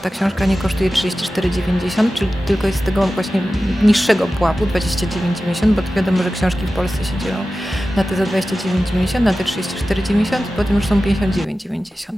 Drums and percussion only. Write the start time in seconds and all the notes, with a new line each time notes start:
0.13 snare
0.25 floor tom
0.38 kick, crash
0.65 kick
0.91 snare, crash
1.44 kick, crash
1.96 snare, crash
2.22 kick
2.48 kick, crash
2.75 kick
3.01 snare, crash
3.54 kick, crash
4.06 snare, crash
4.32 kick
4.58 kick, crash
4.84 kick
5.11 snare, crash
5.63 kick, crash
6.16 snare, crash
6.41 kick
6.67 kick, crash
6.94 kick
7.20 snare, crash
7.72 kick, crash
8.25 snare, crash
8.53 snare
8.65 snare
8.77 kick, crash
9.03 kick
9.30 snare, crash
9.81 kick, crash
10.32 snare, crash
10.58 kick
10.83 kick, crash
11.10 kick
11.36 snare, crash